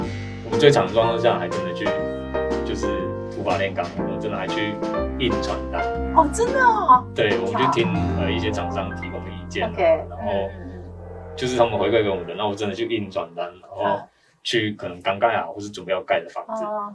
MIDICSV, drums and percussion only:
0, 0, Header, 1, 3, 480
1, 0, Start_track
1, 0, Tempo, 495868
1, 18, Time_signature, 4, 2, 24, 8
1, 14491, End_track
2, 0, Start_track
2, 0, Title_t, "Cymbal swell"
2, 8029, Note_on_c, 9, 59, 38
2, 11448, Note_off_c, 9, 59, 0
2, 14491, End_track
3, 0, Start_track
3, 0, Title_t, "Drums"
3, 22, Note_on_c, 9, 25, 45
3, 22, Note_on_c, 9, 36, 69
3, 22, Note_on_c, 9, 49, 71
3, 119, Note_off_c, 9, 36, 0
3, 119, Note_off_c, 9, 49, 0
3, 504, Note_on_c, 9, 44, 46
3, 506, Note_on_c, 9, 38, 46
3, 601, Note_off_c, 9, 44, 0
3, 602, Note_off_c, 9, 38, 0
3, 839, Note_on_c, 9, 38, 39
3, 936, Note_off_c, 9, 38, 0
3, 985, Note_off_c, 9, 25, 0
3, 985, Note_on_c, 9, 25, 46
3, 1465, Note_on_c, 9, 44, 60
3, 1467, Note_on_c, 9, 38, 57
3, 1562, Note_off_c, 9, 44, 0
3, 1564, Note_off_c, 9, 38, 0
3, 1791, Note_on_c, 9, 38, 35
3, 1888, Note_off_c, 9, 38, 0
3, 1948, Note_off_c, 9, 25, 0
3, 1948, Note_on_c, 9, 25, 48
3, 2421, Note_on_c, 9, 44, 42
3, 2423, Note_on_c, 9, 38, 50
3, 2518, Note_off_c, 9, 44, 0
3, 2520, Note_off_c, 9, 38, 0
3, 2907, Note_off_c, 9, 25, 0
3, 2907, Note_on_c, 9, 25, 38
3, 3381, Note_on_c, 9, 44, 59
3, 3383, Note_on_c, 9, 38, 55
3, 3477, Note_off_c, 9, 44, 0
3, 3479, Note_off_c, 9, 38, 0
3, 3705, Note_on_c, 9, 38, 38
3, 3802, Note_off_c, 9, 38, 0
3, 3857, Note_off_c, 9, 25, 0
3, 3857, Note_on_c, 9, 25, 44
3, 4332, Note_on_c, 9, 44, 52
3, 4334, Note_on_c, 9, 38, 45
3, 4428, Note_off_c, 9, 44, 0
3, 4430, Note_off_c, 9, 38, 0
3, 4671, Note_on_c, 9, 38, 37
3, 4768, Note_off_c, 9, 38, 0
3, 4812, Note_off_c, 9, 25, 0
3, 4812, Note_on_c, 9, 25, 43
3, 5141, Note_on_c, 9, 38, 50
3, 5238, Note_off_c, 9, 38, 0
3, 5293, Note_on_c, 9, 44, 52
3, 5295, Note_on_c, 9, 38, 62
3, 5390, Note_off_c, 9, 44, 0
3, 5392, Note_off_c, 9, 38, 0
3, 5628, Note_on_c, 9, 38, 34
3, 5725, Note_off_c, 9, 38, 0
3, 5769, Note_off_c, 9, 25, 0
3, 5769, Note_on_c, 9, 25, 45
3, 6256, Note_on_c, 9, 44, 43
3, 6258, Note_on_c, 9, 38, 47
3, 6353, Note_off_c, 9, 44, 0
3, 6355, Note_off_c, 9, 38, 0
3, 6736, Note_off_c, 9, 25, 0
3, 6736, Note_on_c, 9, 25, 38
3, 7066, Note_on_c, 9, 38, 48
3, 7163, Note_off_c, 9, 38, 0
3, 7216, Note_on_c, 9, 44, 56
3, 7313, Note_off_c, 9, 44, 0
3, 7378, Note_on_c, 9, 48, 56
3, 7474, Note_off_c, 9, 48, 0
3, 7538, Note_on_c, 9, 48, 66
3, 7635, Note_off_c, 9, 48, 0
3, 7692, Note_on_c, 9, 36, 53
3, 7697, Note_on_c, 9, 49, 58
3, 7789, Note_off_c, 9, 36, 0
3, 7793, Note_off_c, 9, 49, 0
3, 8086, Note_off_c, 9, 25, 0
3, 14491, End_track
0, 0, End_of_file